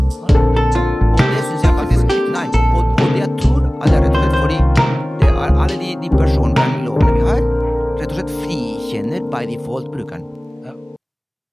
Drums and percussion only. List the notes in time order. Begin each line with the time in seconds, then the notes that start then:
0.10 shaker
0.29 kick, closed hi-hat
0.72 shaker
1.17 snare, closed hi-hat
1.63 kick, shaker
2.10 closed hi-hat
2.53 shaker
2.98 snare, closed hi-hat
3.41 closed hi-hat, shaker
3.87 kick, closed hi-hat
4.76 snare, closed hi-hat
5.22 kick
5.69 closed hi-hat
6.56 snare, closed hi-hat
7.01 kick